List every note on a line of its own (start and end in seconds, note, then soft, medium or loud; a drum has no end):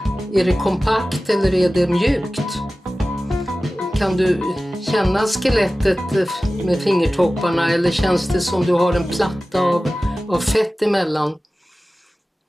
0.00 0.17 G#3 medium
0.00 0.17 D#4 medium
0.00 0.18 F4 medium
0.00 0.18 B4 medium
0.05 0.17 C#2 medium
0.05 kick medium
0.05 closed hi-hat soft
0.19 0.32 G#3 medium
0.19 muted clean electric guitar stroke soft
0.19 snare soft
0.19 closed hi-hat medium
0.36 0.49 B1 loud
0.36 0.47 B3 medium
0.36 muted clean electric guitar stroke soft
0.36 closed hi-hat soft
0.50 0.92 C#2 loud
0.50 0.69 G#3 medium
0.50 0.63 C#4 medium
0.50 0.69 D#4 medium
0.50 0.69 F4 medium
0.50 0.70 B4 medium
0.50 kick loud
0.50 closed hi-hat medium
0.68 snare soft
0.68 closed hi-hat medium
0.81 muted clean electric guitar stroke soft
0.81 kick medium
0.81 closed hi-hat medium
0.98 1.11 F2 medium
0.98 1.11 G#3 medium
0.98 1.09 B3 medium
0.98 1.11 D#4 medium
0.98 1.11 F4 medium
0.98 1.11 B4 medium
0.98 closed hi-hat soft
1.13 muted clean electric guitar stroke soft
1.13 snare loud
1.30 1.42 G#3 medium
1.30 1.43 D#4 medium
1.30 1.43 F4 medium
1.30 1.43 B4 medium
1.30 closed hi-hat medium
1.43 1.71 C#2 loud
1.43 1.57 G#3 medium
1.43 muted clean electric guitar stroke soft
1.43 kick medium
1.43 open hi-hat medium
1.61 1.71 E3 medium
1.61 muted clean electric guitar stroke soft
1.61 closed hi-hat soft
1.74 1.90 C#2 medium
1.74 1.88 F3 medium
1.74 muted clean electric guitar stroke soft
1.74 closed hi-hat medium
1.92 2.05 G#3 medium
1.92 2.05 D#4 medium
1.92 2.06 F4 medium
1.92 2.06 B4 medium
1.92 muted clean electric guitar stroke soft
1.92 closed hi-hat medium
2.06 2.22 C#3 loud
2.06 muted clean electric guitar stroke soft
2.06 kick medium
2.06 closed hi-hat medium
2.23 2.34 G#3 medium
2.23 muted clean electric guitar stroke medium
2.23 closed hi-hat soft
2.37 2.51 G#3 medium
2.37 2.67 G#3 medium
2.37 2.67 D#4 medium
2.37 2.67 F4 loud
2.37 2.67 B4 medium
2.37 muted fingered electric bass stroke soft
2.37 snare loud
2.55 2.67 C#2 medium
2.55 closed hi-hat soft
2.69 muted clean electric guitar stroke soft
2.69 snare soft
2.69 closed hi-hat medium
2.86 2.98 B1 medium
2.86 2.96 B3 medium
2.86 muted clean electric guitar stroke soft
2.86 closed hi-hat soft
3.00 3.42 C#2 loud
3.00 3.18 G#3 medium
3.00 3.13 C#4 medium
3.00 3.18 D#4 medium
3.00 3.19 F4 medium
3.00 3.19 B4 medium
3.00 kick loud
3.00 closed hi-hat medium
3.18 closed hi-hat medium
3.30 3.41 F4 loud
3.30 muted clean electric guitar stroke soft
3.30 kick medium
3.30 closed hi-hat medium
3.48 3.60 F2 medium
3.48 3.60 G#3 soft
3.48 3.59 B3 medium
3.48 3.60 D#4 medium
3.48 3.60 F4 medium
3.48 3.59 B4 medium
3.48 closed hi-hat soft
3.62 muted clean electric guitar stroke soft
3.62 snare loud
3.79 3.92 G#3 medium
3.79 3.92 D#4 medium
3.79 3.88 F4 loud
3.79 3.93 F4 medium
3.79 3.93 B4 medium
3.79 closed hi-hat medium
3.93 4.21 C#2 medium
3.93 4.06 G#3 medium
3.93 muted clean electric guitar stroke soft
3.93 kick medium
3.93 open hi-hat medium
4.11 4.21 E3 medium
4.11 muted clean electric guitar stroke soft
4.11 closed hi-hat soft
4.24 4.39 C#2 loud
4.24 4.38 F3 medium
4.24 muted clean electric guitar stroke soft
4.24 closed hi-hat medium
4.41 4.54 G#3 medium
4.41 4.54 D#4 medium
4.41 4.55 F4 medium
4.41 4.55 B4 medium
4.41 muted clean electric guitar stroke soft
4.41 closed hi-hat medium
4.56 4.71 C#3 loud
4.56 closed hi-hat medium
4.73 4.84 G#3 medium
4.73 muted clean electric guitar stroke soft
4.73 closed hi-hat medium
4.87 5.16 G#3 medium
4.87 5.16 D#4 loud
4.87 5.16 F4 medium
4.87 5.17 B4 loud
4.87 muted fingered electric bass stroke soft
4.87 muted clean electric guitar stroke soft
4.87 snare loud
5.05 5.16 C#2 medium
5.05 kick medium
5.05 closed hi-hat soft
5.18 5.31 G#3 medium
5.18 snare soft
5.18 closed hi-hat medium
5.35 5.47 B1 medium
5.35 5.46 B3 medium
5.35 muted clean electric guitar stroke soft
5.35 closed hi-hat medium
5.49 5.91 C#2 loud
5.49 5.67 G#3 medium
5.49 5.62 C#4 medium
5.49 5.67 D#4 medium
5.49 5.68 F4 medium
5.49 5.68 B4 medium
5.49 kick loud
5.49 closed hi-hat medium
5.67 snare soft
5.67 closed hi-hat medium
5.80 muted clean electric guitar stroke soft
5.80 kick medium
5.80 closed hi-hat medium
5.97 6.09 F2 medium
5.97 6.10 G#3 medium
5.97 6.08 B3 medium
5.97 6.09 D#4 medium
5.97 6.09 F4 medium
5.97 6.09 B4 medium
5.97 closed hi-hat medium
6.11 muted clean electric guitar stroke soft
6.11 snare loud
6.28 6.41 G#3 medium
6.28 6.42 D#4 medium
6.28 6.42 F4 medium
6.28 6.42 B4 medium
6.28 closed hi-hat medium
6.42 6.70 C#2 medium
6.42 6.56 G#3 medium
6.42 muted clean electric guitar stroke medium
6.42 kick medium
6.42 open hi-hat medium
6.60 6.70 E3 medium
6.60 muted clean electric guitar stroke soft
6.60 closed hi-hat soft
6.73 6.89 C#3 medium
6.73 6.87 F3 medium
6.73 muted clean electric guitar stroke soft
6.73 closed hi-hat medium
6.91 7.04 G#3 medium
6.91 7.05 D#4 medium
6.91 7.05 F4 medium
6.91 7.05 B4 medium
6.91 muted clean electric guitar stroke soft
6.91 closed hi-hat medium
7.05 7.20 C#3 medium
7.05 muted clean electric guitar stroke soft
7.05 kick medium
7.05 closed hi-hat medium
7.23 7.34 C#2 medium
7.23 7.33 G#3 medium
7.23 muted clean electric guitar stroke soft
7.23 closed hi-hat soft
7.36 7.65 G#3 medium
7.36 7.50 G#3 medium
7.36 7.66 D#4 medium
7.36 7.66 F4 loud
7.36 7.66 B4 medium
7.36 snare medium
7.53 7.65 C#3 loud
7.68 muted clean electric guitar stroke soft
7.68 snare medium
7.85 7.96 B1 medium
7.85 7.96 B3 medium
7.85 muted clean electric guitar stroke soft
7.85 snare medium
7.98 8.40 C#2 loud
7.98 8.16 G#3 medium
7.98 8.12 C#4 medium
7.98 8.17 D#4 medium
7.98 8.17 F4 medium
7.98 8.17 B4 loud
7.98 kick loud
7.98 closed hi-hat medium
8.16 snare soft
8.16 closed hi-hat medium
8.29 8.41 F4 loud
8.29 muted clean electric guitar stroke soft
8.29 kick medium
8.29 closed hi-hat medium
8.47 8.59 F2 medium
8.47 8.59 G#3 medium
8.47 8.58 B3 medium
8.47 8.59 D#4 soft
8.47 8.59 F4 medium
8.47 8.58 B4 medium
8.47 closed hi-hat medium
8.61 muted clean electric guitar stroke soft
8.61 snare loud
8.78 8.91 G#3 medium
8.78 8.92 D#4 medium
8.78 8.92 F4 medium
8.78 9.17 F4 loud
8.78 8.93 B4 medium
8.78 closed hi-hat medium
8.92 9.19 C#2 medium
8.92 9.05 G#3 medium
8.92 muted clean electric guitar stroke soft
8.92 kick medium
8.92 open hi-hat medium
9.10 9.20 E3 medium
9.10 muted clean electric guitar stroke soft
9.10 closed hi-hat soft
9.23 9.38 C#2 medium
9.23 9.36 F3 medium
9.23 closed hi-hat medium
9.41 muted clean electric guitar stroke medium
9.41 closed hi-hat medium
9.54 9.69 C#3 loud
9.54 9.72 G#3 medium
9.54 9.72 D#4 medium
9.54 9.72 F4 medium
9.54 9.71 B4 loud
9.54 closed hi-hat medium
9.72 9.82 G#3 medium
9.72 muted clean electric guitar stroke medium
9.72 closed hi-hat medium
9.85 10.14 G#3 medium
9.85 10.15 D#4 medium
9.85 10.15 F4 loud
9.85 10.15 B4 medium
9.85 muted clean electric guitar stroke soft
9.85 muted fingered electric bass stroke medium
9.85 snare loud
10.02 10.15 C#2 medium
10.02 kick medium
10.02 closed hi-hat soft
10.17 10.30 G#3 medium
10.17 muted clean electric guitar stroke soft
10.17 snare soft
10.17 closed hi-hat medium
10.34 10.46 B1 medium
10.34 10.45 B3 medium
10.34 muted clean electric guitar stroke soft
10.34 closed hi-hat medium
10.47 10.55 C#2 loud
10.47 10.55 G#3 medium
10.47 10.55 C#4 medium
10.47 10.55 D#4 medium
10.47 10.55 F4 medium
10.47 10.55 B4 medium
10.47 kick loud
10.47 closed hi-hat medium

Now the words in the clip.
är det kompakt eller är det mjukt? Kan du känna skelettet med fingertopparna eller känns det som du har en platta av, av fett emellan?